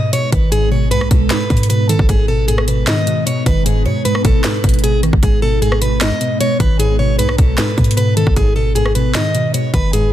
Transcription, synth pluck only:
Already playing: G#2 B2
0.13 B2
0.32 D#3
0.52 G#2
0.72 B2
0.91 G#2
1.11 B2
1.30 G#2
1.50 B2
1.70 B2
1.89 D#3
2.09 G#2
2.29 B2
2.49 G#2
2.68 B2
2.87 G#2
3.07 B2
3.27 B2
3.46 D#3
3.66 G#2
3.85 B2
4.05 G#2
4.25 B2
4.45 G#2
4.64 B2
4.83 B2
5.03 D#3
5.22 G#2
5.43 B2
5.62 G#2
5.82 B2
6.01 G#2
6.21 B2
6.40 B2
6.60 D#3
6.79 G#2
6.99 B2
7.19 G#2
7.39 B2
7.58 G#2
7.78 B2
7.97 B2
8.17 D#3
8.36 G#2
8.56 B2
8.76 G#2
8.96 B2
9.15 G#2
9.34 B2
9.54 B2
9.74 D#3
9.93 G#2

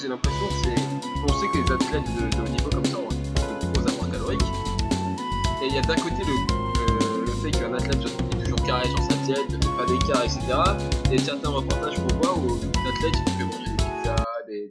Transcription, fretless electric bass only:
0.24 C#2
0.50 C#2
0.76 C#3
1.15 C#2
1.54 F2
1.93 C#2
2.06 A1
2.19 B1
2.32 C#2
2.72 C#3
3.10 C#2
3.63 F2
4.02 F2
4.15 F#1
4.28 F1
4.40 F#1
4.66 F#1
4.92 F#2
5.31 F#1
5.71 A1
6.10 F#1
6.23 E1
6.36 F#1
6.49 G#1
6.88 G#2
7.27 G#1
7.79 C2
8.19 C2
8.31 A#1
8.45 C2
8.57 C#2
8.84 C#2
9.10 C#3
9.49 C#2
9.88 F2
10.26 C#2
10.40 A1
10.53 B1
10.66 C#2
11.05 C#3
11.45 C#2
11.97 F2
12.36 F2
12.48 F#1
12.62 F1
12.74 F#1
13.00 F#1
13.26 F#2
13.66 F#1
14.05 A1

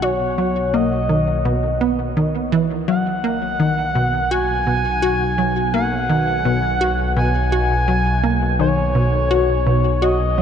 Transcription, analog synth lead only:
0.02 C#5
0.74 D#5
2.88 F#5
4.30 G#5
5.73 F#5
7.16 G#5
8.59 C#5
10.02 D#5

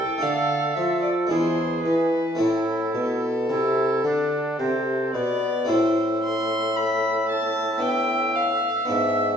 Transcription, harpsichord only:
Already playing: C4 E4 A4
0.18 A3 D4 A4
0.23 D3
0.77 F3
1.27 G#3 D4 E4
1.32 E2
1.86 E3
2.35 A3 C4 E4
2.40 A2
2.95 B2
3.50 C3
4.04 D3
4.60 C3
5.15 B2
5.65 A3 C4 E4
5.69 A2
7.78 B3 D4 B4
8.85 B3 D4 B4
8.90 G#2

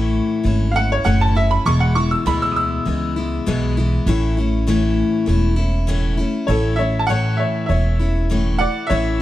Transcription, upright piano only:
Already playing: A5
0.71 F5
0.76 F#5
0.92 C#5
1.05 F#5
1.21 A5
1.36 E5
1.51 B5
1.66 C#6
1.80 F#5
1.95 C#6
2.11 E6
2.27 B5
2.42 E6
2.52 D#6
2.56 E6
6.47 A4 C#5
6.76 C#5 E5
6.99 A5
7.07 C#5 F#5
7.37 C#5 E5
7.66 C#5 E5
8.59 D5 F#5
8.87 C#5 E5

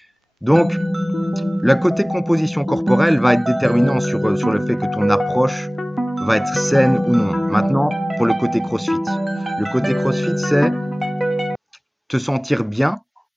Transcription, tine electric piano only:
0.51 E3 G3
0.57 F#3 B4
3.61 D3 G3
3.67 F#4 B4
6.53 D3 G3 F#4
6.58 B4
6.70 E3 G3
6.77 F#3 B4
9.80 D3 G3
9.86 F#4 B4

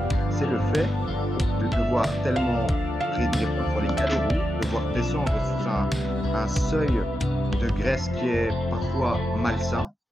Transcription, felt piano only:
Already playing: F5
1.73 E5
2.05 D5
2.36 F5
3.00 F5
3.97 E5
4.30 D5
5.26 E5

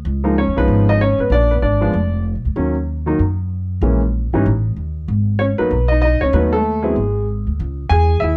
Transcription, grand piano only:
0.24 F3 G#3 A#3 D#4
0.38 C#4 C#5
0.57 F3 G#3 B3 C#4 D#4 B4
0.89 D#4 D#5
1.01 C#4 C#5
1.20 B3 B4
1.32 D4 D5
1.51 B3 B4
1.62 D4 D5
1.81 F3 G#3 B3 D4
2.56 D#3 F#3 A#3 C#4
3.06 D#3 F#3 A#3 D#4
3.82 E3 G#3 A#3 C#4
4.34 E3 G3 C#4 D#4
5.39 C#4 C#5
5.58 F#3 A#3 B3 D#4 B4
5.88 D#4 D#5
6.02 D#4 D#5
6.21 C#4 C#5
6.33 F#3 A3 B3 C#4 D#4 B4
6.53 A3 A4
6.83 F#3 G#3 B3 C4 E4 G#4
7.89 G#4 G#5
8.20 E4 E5

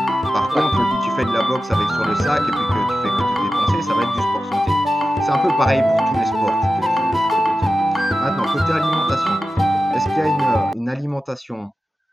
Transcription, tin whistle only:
0.08 B5
0.24 D6
0.29 C6
0.49 D6
0.58 D6
0.73 D6
0.77 B5
0.91 C6
1.23 E6
1.28 D6
1.73 D6
1.90 F6
2.06 E6
2.23 G6
2.28 E6
2.56 D6
2.72 B5
2.89 E6
3.05 D6
3.20 B5
3.38 C6
3.52 D6
3.69 B5
3.86 C6
4.03 D6
4.19 B5
4.53 G5
4.68 B5
4.86 A5
5.17 G5 A5
5.49 A5
5.66 G5
5.70 E5
5.99 A5
6.15 G5
6.32 A5 B5
6.63 G5
6.82 B5
6.86 A5
7.14 B5
7.30 A5
7.62 A5
7.67 G5
7.96 G6
8.12 E6
8.39 C6
8.46 D6
8.57 F6
8.62 E6
8.78 E6
8.83 D6
9.09 E6
9.59 G5
9.93 A5
10.08 G5
10.24 A5
10.40 A5
10.55 G5

